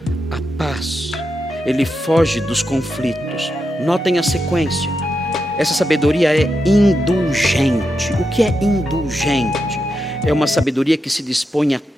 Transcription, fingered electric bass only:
0.07 1.83 D#2 medium
1.83 2.14 F#1 medium
2.18 3.18 G#1 loud
4.28 6.04 F#1 loud
6.04 6.35 B1 medium
6.39 7.09 C#2 loud
7.09 7.40 B1 loud
7.44 7.75 F#1 loud
7.80 8.14 E1 medium
8.14 8.45 A1 medium
8.49 10.24 B1 loud
10.24 10.56 G#1 medium
10.59 10.63 A#1 medium

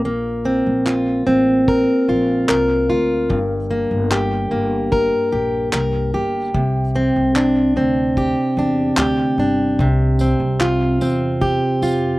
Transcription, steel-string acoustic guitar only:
0.00 0.86 F4 medium
0.05 3.55 A#3 medium
0.45 1.25 C4 medium
0.86 2.08 F4 medium
1.27 3.38 C4 medium
1.68 2.49 A#4 medium
2.09 2.88 F4 medium
2.49 4.92 A#4 medium
2.90 3.38 F4 medium
3.30 6.54 G2 medium
3.71 4.50 A#3 medium
4.11 5.32 G4 medium
4.51 6.63 A#3 soft
4.92 5.72 A#4 medium
5.32 6.14 G4 medium
5.73 6.63 A#4 soft
6.14 7.36 G4 medium
6.54 9.79 C3 medium
6.96 7.76 C4 medium
7.36 8.57 D4 soft
7.77 10.20 C4 soft
8.18 8.99 G4 medium
8.59 9.38 D4 medium
8.99 10.64 G4 medium
9.39 9.88 D4 medium
9.80 12.18 C3 medium
10.21 11.01 C4 medium
10.61 11.82 F4 medium
11.02 12.18 C4 soft
11.41 12.18 G4 medium
11.83 12.18 F4 medium

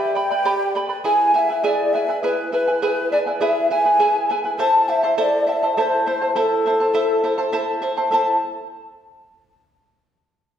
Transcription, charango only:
0.00 0.16 G4 medium
0.00 0.14 B4 medium
0.00 0.15 D5 medium
0.00 0.14 G5 medium
0.00 0.15 B5 medium
0.15 0.31 B4 soft
0.15 0.30 D5 medium
0.15 0.30 G5 soft
0.15 0.29 B5 medium
0.31 0.44 B4 soft
0.31 0.44 D5 soft
0.31 0.45 B5 soft
0.45 0.75 G4 medium
0.45 0.74 B4 medium
0.45 0.75 D5 medium
0.45 0.74 G5 medium
0.45 0.75 B5 medium
0.75 0.89 B4 medium
0.75 0.88 D5 medium
0.75 0.90 G5 medium
0.75 0.88 B5 medium
0.89 1.04 B4 soft
0.89 1.05 D5 soft
0.89 1.04 B5 soft
1.04 1.34 E4 medium
1.04 1.34 G#4 medium
1.04 1.34 B4 medium
1.04 1.33 E5 medium
1.04 1.35 G#5 medium
1.34 1.49 E4 medium
1.34 1.49 B4 medium
1.34 1.49 E5 medium
1.34 1.48 G#5 medium
1.49 1.63 E4 soft
1.49 1.63 B4 soft
1.49 1.63 G#5 medium
1.64 1.93 E4 medium
1.64 1.94 G#4 medium
1.64 1.93 B4 medium
1.64 1.93 E5 medium
1.64 1.94 G#5 medium
1.94 2.09 E4 medium
1.94 2.08 B4 medium
1.94 2.09 E5 medium
1.94 2.07 G#5 medium
2.08 2.23 E4 soft
2.08 2.23 B4 soft
2.08 2.23 G#5 soft
2.23 2.52 E4 medium
2.23 2.53 G#4 medium
2.23 2.52 B4 medium
2.23 2.51 E5 medium
2.23 2.53 G#5 medium
2.52 2.67 E4 medium
2.52 2.67 B4 medium
2.52 2.67 E5 medium
2.52 2.66 G#5 medium
2.67 2.82 E4 soft
2.67 2.81 B4 soft
2.67 2.82 G#5 soft
2.82 3.11 E4 medium
2.82 3.12 G#4 medium
2.82 3.12 B4 medium
2.82 3.11 E5 medium
2.82 3.12 G#5 medium
3.12 3.26 E4 medium
3.12 3.26 B4 medium
3.12 3.27 E5 medium
3.12 3.25 G#5 medium
3.26 3.40 E4 soft
3.26 3.41 B4 soft
3.26 3.41 G#5 soft
3.41 3.70 E4 medium
3.41 3.71 G#4 medium
3.41 3.70 B4 medium
3.41 3.69 E5 medium
3.41 3.71 G#5 medium
3.70 3.85 E4 medium
3.70 3.84 B4 medium
3.70 3.86 E5 medium
3.70 3.84 G#5 medium
3.85 3.98 E4 soft
3.85 3.99 B4 soft
3.85 3.99 G#5 medium
3.99 4.29 E4 medium
3.99 4.30 G#4 medium
3.99 4.29 B4 medium
3.99 4.28 E5 medium
3.99 4.30 G#5 medium
4.29 4.45 E4 medium
4.29 4.44 B4 medium
4.29 4.45 E5 medium
4.29 4.43 G#5 medium
4.44 4.58 E4 soft
4.44 4.58 B4 soft
4.44 4.59 G#5 soft
4.58 4.87 E4 medium
4.58 4.88 A4 medium
4.58 4.88 C5 medium
4.58 4.87 E5 medium
4.58 4.88 A5 medium
4.88 5.03 E4 medium
4.88 5.03 C5 medium
4.88 5.03 E5 medium
4.88 5.02 A5 medium
5.03 5.17 E4 soft
5.03 5.17 C5 soft
5.03 5.17 A5 medium
5.18 5.46 E4 medium
5.18 5.48 A4 medium
5.18 5.47 C5 medium
5.18 5.45 E5 medium
5.18 5.47 A5 medium
5.47 5.62 E4 medium
5.47 5.62 C5 medium
5.47 5.62 E5 medium
5.47 5.61 A5 medium
5.63 5.77 E4 soft
5.63 5.77 C5 soft
5.63 5.77 A5 soft
5.77 6.06 E4 medium
5.77 6.07 A4 medium
5.77 6.06 C5 medium
5.77 6.05 E5 medium
5.77 6.06 A5 medium
6.06 6.22 E4 medium
6.06 6.21 C5 medium
6.06 6.21 E5 medium
6.06 6.20 A5 medium
6.21 6.35 E4 soft
6.21 6.35 C5 soft
6.21 6.35 A5 soft
6.35 6.65 E4 medium
6.35 6.65 A4 medium
6.35 6.66 C5 medium
6.35 6.65 E5 medium
6.35 6.66 A5 medium
6.66 6.80 E4 medium
6.66 6.80 C5 medium
6.66 6.80 E5 medium
6.66 6.79 A5 medium
6.80 6.93 E4 soft
6.80 6.93 C5 soft
6.80 6.94 A5 medium
6.94 7.22 E4 medium
6.94 7.24 A4 medium
6.94 7.23 C5 medium
6.94 7.22 E5 medium
6.94 7.24 A5 medium
7.24 7.38 E4 medium
7.24 7.37 C5 medium
7.24 7.38 E5 medium
7.24 7.37 A5 medium
7.38 7.52 E4 soft
7.38 7.52 C5 soft
7.38 7.53 A5 medium
7.52 7.81 E4 medium
7.52 7.82 A4 medium
7.52 7.81 C5 medium
7.52 7.81 E5 medium
7.52 7.82 A5 medium
7.82 7.97 E4 medium
7.82 7.96 C5 medium
7.82 7.97 E5 medium
7.82 7.96 A5 medium
7.97 8.11 E4 soft
7.97 8.11 C5 soft
7.97 8.12 A5 soft
8.11 8.36 E4 medium
8.11 8.35 A4 medium
8.11 8.36 C5 medium
8.11 8.35 E5 medium
8.11 8.36 A5 medium

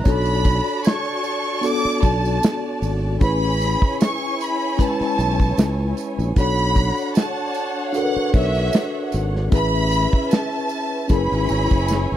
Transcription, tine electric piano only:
0.04 1.04 D4 medium
0.04 1.05 F#4 medium
0.04 1.05 A4 medium
0.04 1.03 C#5 medium
1.61 2.61 B3 medium
1.61 2.61 D4 medium
1.61 2.62 F#4 medium
1.61 2.62 A4 medium
3.20 4.19 C#4 medium
3.20 4.19 E4 medium
3.20 4.20 G#4 medium
3.20 4.20 B4 medium
4.77 5.77 G#3 medium
4.77 5.76 C#4 medium
4.77 5.77 E4 medium
4.77 5.78 B4 medium
6.36 7.34 D4 medium
6.36 7.35 F#4 medium
6.36 7.36 A4 medium
6.36 7.36 C#5 medium
7.92 8.92 D4 medium
7.92 8.93 F#4 medium
7.92 8.93 A4 medium
7.97 8.02 A#4 medium
8.03 8.97 B4 medium
9.50 10.49 C#4 medium
9.50 10.50 E4 medium
9.50 10.50 G#4 medium
9.50 10.51 B4 medium
11.08 12.07 C#4 medium
11.08 12.08 E4 medium
11.08 12.08 G#4 medium
11.08 11.18 A#4 medium
11.18 12.12 B4 medium
11.86 12.17 G#5 medium

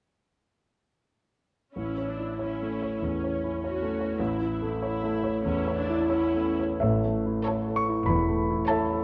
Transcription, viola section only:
1.74 2.05 C#4 soft
1.74 2.36 E4 soft
2.08 2.40 D4 soft
2.41 3.02 C#4 soft
2.41 3.02 E4 soft
3.03 3.61 C#4 soft
3.62 4.18 C#4 soft
3.62 4.19 F#4 soft
4.19 4.79 E4 soft
4.81 5.42 E4 soft
5.44 5.75 C#4 soft
5.44 6.07 E4 soft
5.76 6.09 D4 soft
6.08 6.59 C#4 soft
6.08 6.58 E4 soft
7.47 7.92 E4 soft
8.69 9.03 E4 soft

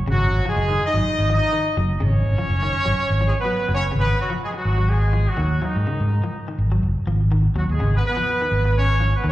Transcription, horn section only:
0.10 0.44 F#3 medium
0.10 0.44 F#4 loud
0.49 0.82 G#3 loud
0.49 0.82 G#4 loud
0.86 1.31 D#4 loud
0.86 1.31 D#5 loud
1.34 1.76 D#4 loud
1.34 1.76 D#5 loud
2.03 3.43 C#4 loud
2.03 3.43 C#5 loud
3.25 3.30 G#3 loud
3.25 3.30 G#4 loud
3.39 3.69 B3 loud
3.39 3.69 B4 loud
3.74 3.84 C#4 loud
3.74 3.84 C#5 loud
3.98 4.18 B3 loud
3.98 4.18 B4 loud
4.20 4.30 F#3 medium
4.20 4.30 F#4 medium
4.44 4.49 G#3 medium
4.44 4.49 G#4 medium
4.56 4.88 F#3 medium
4.56 4.88 F#4 medium
4.89 5.27 G#3 medium
4.89 5.27 G#4 loud
5.28 5.63 F#3 medium
5.28 5.63 F#4 medium
5.64 6.36 D#3 medium
5.64 6.36 D#4 medium
7.58 7.63 F#3 medium
7.58 7.63 F#4 medium
7.70 7.92 G#3 medium
7.70 7.92 G#4 medium
7.96 8.00 B3 medium
7.96 8.00 B4 medium
8.06 8.74 B3 medium
8.06 8.74 B4 loud
8.78 9.12 C#4 loud
8.78 9.12 C#5 loud
9.16 9.25 B3 medium
9.16 9.25 B4 medium
9.27 9.31 C#4 loud
9.27 9.31 C#5 loud

